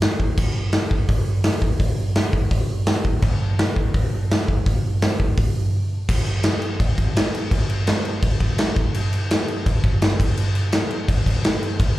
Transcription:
0.01 snare loud
0.01 open hi-hat medium
0.20 kick medium
0.38 kick loud
0.38 crash medium
0.72 snare loud
0.72 open hi-hat medium
0.91 kick medium
1.09 kick loud
1.09 open hi-hat medium
1.43 snare loud
1.43 open hi-hat medium
1.62 kick medium
1.80 kick loud
1.80 open hi-hat medium
2.15 snare loud
2.15 open hi-hat medium
2.33 kick medium
2.51 kick loud
2.51 open hi-hat medium
2.86 snare loud
2.86 open hi-hat medium
3.05 kick medium
3.22 kick loud
3.22 crash medium
3.59 snare loud
3.59 open hi-hat medium
3.76 kick medium
3.94 kick loud
3.94 open hi-hat medium
4.31 snare loud
4.31 open hi-hat medium
4.48 kick medium
4.66 kick loud
4.66 open hi-hat medium
5.02 snare loud
5.02 open hi-hat medium
5.20 kick medium
5.37 kick loud
5.37 open hi-hat medium
6.09 kick loud
6.09 crash loud
6.09 crash medium
6.26 crash medium
6.43 snare loud
6.43 crash medium
6.62 crash medium
6.80 kick loud
6.80 crash medium
6.98 kick medium
6.98 crash medium
7.16 snare loud
7.16 crash medium
7.34 crash medium
7.51 kick loud
7.51 crash medium
7.69 crash medium
7.87 snare loud
7.87 crash medium
8.05 crash medium
8.23 kick loud
8.23 crash medium
8.40 kick medium
8.40 crash medium
8.58 snare loud
8.58 crash medium
8.76 kick loud
8.76 crash medium
8.94 crash medium
9.13 crash medium
9.31 snare loud
9.31 crash medium
9.48 crash medium
9.66 kick loud
9.66 crash medium
9.84 kick loud
9.84 crash medium
10.02 snare loud
10.02 crash medium
10.20 kick loud
10.20 crash loud
10.37 crash medium
10.55 crash medium
10.72 snare loud
10.72 crash medium
10.90 crash medium
11.08 kick loud
11.08 crash loud
11.26 kick medium
11.26 crash medium
11.44 snare loud
11.44 crash medium
11.63 crash medium
11.80 kick loud
11.80 crash medium

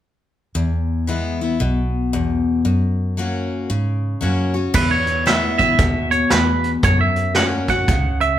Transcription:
0.55 1.56 E2 medium
0.55 1.38 E2 medium
1.07 1.39 E3 soft
1.07 1.40 G#3 medium
1.07 1.40 B3 medium
1.07 1.40 E4 medium
1.41 1.61 B3 soft
1.41 1.60 E4 medium
1.60 2.43 B1 medium
1.60 2.61 B2 medium
2.13 2.63 E2 medium
2.65 3.66 F#2 medium
2.65 3.48 F#2 medium
3.17 3.68 F#3 soft
3.17 3.68 A#3 medium
3.17 3.69 C#4 medium
3.17 3.69 F#4 medium
3.70 4.14 G#2 medium
3.70 4.71 C#3 medium
4.21 4.67 F#2 medium
4.21 4.53 F#3 medium
4.21 4.54 A#3 medium
4.21 4.54 C#4 medium
4.21 4.53 F#4 medium
4.54 4.74 C#4 soft
4.54 4.73 F#4 soft
4.74 5.75 E2 medium
4.74 5.57 E2 medium
4.74 4.90 B4 medium
4.74 kick loud
4.74 crash medium
4.91 5.24 C#5 medium
5.06 closed hi-hat medium
5.26 5.58 E3 medium
5.26 5.58 G#3 soft
5.26 5.59 B3 medium
5.26 5.58 E4 medium
5.26 5.57 E5 medium
5.26 snare loud
5.26 closed hi-hat medium
5.58 5.79 B3 soft
5.58 5.78 E4 soft
5.58 6.11 E5 medium
5.58 kick medium
5.58 closed hi-hat medium
5.78 6.23 D#2 medium
5.78 6.80 B2 medium
5.78 kick loud
5.78 closed hi-hat medium
6.11 6.32 C#5 medium
6.11 closed hi-hat medium
6.30 6.76 E2 medium
6.30 6.82 E2 medium
6.30 6.71 B4 medium
6.30 snare loud
6.30 closed hi-hat medium
6.64 closed hi-hat medium
6.83 7.66 F#2 medium
6.83 7.85 F#2 medium
6.83 7.00 C#5 medium
6.83 kick loud
6.83 closed hi-hat medium
7.01 7.34 E5 medium
7.16 closed hi-hat medium
7.35 7.67 F#3 medium
7.35 7.68 A#3 medium
7.35 7.68 C#4 medium
7.35 7.68 F#4 medium
7.35 7.45 F#5 medium
7.35 snare loud
7.35 closed hi-hat medium
7.68 7.89 C#4 soft
7.68 7.88 F#4 medium
7.68 8.18 F#5 medium
7.68 kick medium
7.68 closed hi-hat medium
7.88 8.38 C#2 medium
7.88 8.38 C#3 medium
7.88 kick loud
7.88 closed hi-hat medium
8.21 8.38 E5 medium
8.21 closed hi-hat medium

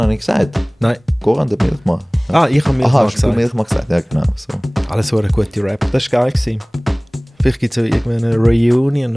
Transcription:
0.03 kick loud
0.03 closed hi-hat medium
0.16 closed hi-hat soft
0.29 clap medium
0.29 closed hi-hat medium
0.42 closed hi-hat medium
0.42 high tom medium
0.56 kick loud
0.56 snare loud
0.56 clap medium
0.56 closed hi-hat medium
0.69 closed hi-hat soft
0.82 closed hi-hat medium
0.82 high tom medium
0.95 closed hi-hat medium
1.08 kick loud
1.08 closed hi-hat medium
1.21 snare soft
1.21 closed hi-hat soft
1.35 closed hi-hat medium
1.48 closed hi-hat medium
1.61 kick loud
1.61 snare loud
1.61 clap medium
1.61 closed hi-hat medium
1.74 closed hi-hat soft
1.74 high tom medium
1.87 closed hi-hat medium
2.00 closed hi-hat soft
2.14 kick loud
2.14 closed hi-hat medium
2.14 crash loud
2.14 cabasa soft
2.27 closed hi-hat soft
2.27 cabasa soft
2.40 clap medium
2.40 closed hi-hat medium
2.40 cabasa medium
2.53 closed hi-hat medium
2.53 high tom medium
2.53 cabasa soft
2.66 kick loud
2.66 snare loud
2.66 clap medium
2.66 closed hi-hat medium
2.66 cabasa soft
2.80 closed hi-hat soft
2.80 cabasa soft
2.93 closed hi-hat medium
2.93 high tom medium
2.93 cabasa medium
3.06 closed hi-hat medium
3.06 cabasa soft
3.19 kick loud
3.19 closed hi-hat medium
3.19 cabasa soft
3.32 closed hi-hat soft
3.32 cabasa soft
3.45 closed hi-hat medium
3.45 cabasa medium
3.58 closed hi-hat medium
3.58 cabasa soft
3.71 kick loud
3.71 snare loud
3.71 clap medium
3.71 closed hi-hat medium
3.71 cabasa soft
3.85 cabasa soft
3.98 closed hi-hat medium
3.98 cabasa medium
4.11 closed hi-hat medium
4.11 high tom medium
4.11 cabasa soft
4.24 kick loud
4.24 closed hi-hat medium
4.24 cabasa soft
4.37 closed hi-hat soft
4.37 cabasa soft
4.50 clap medium
4.50 closed hi-hat medium
4.50 cabasa medium
4.64 closed hi-hat medium
4.64 high tom medium
4.64 cabasa soft
4.77 kick loud
4.77 snare loud
4.77 clap loud
4.77 closed hi-hat medium
4.77 cabasa soft
4.90 closed hi-hat soft
4.90 cabasa soft
5.03 closed hi-hat medium
5.03 high tom medium
5.03 cabasa medium
5.16 closed hi-hat medium
5.16 cabasa soft
5.29 kick loud
5.29 closed hi-hat medium
5.29 cabasa soft
5.43 snare soft
5.43 closed hi-hat soft
5.43 cabasa soft
5.56 closed hi-hat medium
5.56 cabasa medium
5.69 closed hi-hat medium
5.69 cabasa soft
5.82 kick loud
5.82 snare loud
5.82 clap loud
5.82 closed hi-hat medium
5.82 cabasa soft
5.95 closed hi-hat soft
5.95 high tom medium
5.95 cabasa soft
6.08 closed hi-hat medium
6.08 cabasa medium
6.22 closed hi-hat medium
6.22 cabasa soft
6.35 kick loud
6.35 closed hi-hat medium
6.35 cabasa soft
6.48 closed hi-hat soft
6.48 cabasa soft
6.61 clap medium
6.61 closed hi-hat medium
6.61 cabasa medium
6.74 closed hi-hat medium
6.74 high tom medium
6.74 cabasa soft
6.87 kick loud
6.87 snare loud
6.87 clap medium
6.87 closed hi-hat medium
6.87 cabasa soft
7.01 closed hi-hat soft
7.01 cabasa soft
7.14 closed hi-hat medium
7.14 high tom medium
7.14 cabasa medium
7.27 closed hi-hat medium
7.27 cabasa soft
7.40 kick loud
7.40 closed hi-hat medium
7.40 cabasa soft
7.53 closed hi-hat soft
7.53 cabasa soft
7.66 closed hi-hat medium
7.66 cabasa medium
7.79 closed hi-hat medium
7.79 cabasa soft
7.93 kick loud
7.93 snare loud
7.93 clap medium
7.93 closed hi-hat medium
7.93 cabasa soft
8.06 cabasa soft
8.19 closed hi-hat medium
8.19 cabasa medium
8.32 closed hi-hat medium
8.32 high tom medium
8.32 cabasa soft
8.45 kick loud
8.45 closed hi-hat medium
8.45 cabasa soft
8.58 closed hi-hat soft
8.58 cabasa soft
8.71 clap medium
8.71 closed hi-hat medium
8.71 cabasa medium

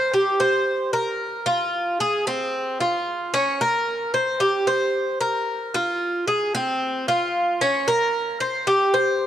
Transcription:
0.00 0.12 C5 medium
0.14 0.39 G4 medium
0.40 0.92 C5 medium
0.93 1.45 A#4 medium
1.46 1.98 F4 medium
2.00 2.26 G#4 medium
2.27 2.79 C4 medium
2.81 3.32 F4 medium
3.34 3.60 C#4 medium
3.61 4.13 A#4 medium
4.14 4.40 C5 medium
4.40 4.66 G4 medium
4.67 5.19 C5 medium
5.21 5.73 A#4 medium
5.74 6.26 F4 medium
6.28 6.54 G#4 medium
6.55 7.06 C4 medium
7.08 7.60 F4 medium
7.61 7.87 C#4 medium
7.88 8.40 A#4 medium
8.40 8.67 C5 medium
8.67 8.94 G4 medium
8.94 9.27 C5 medium

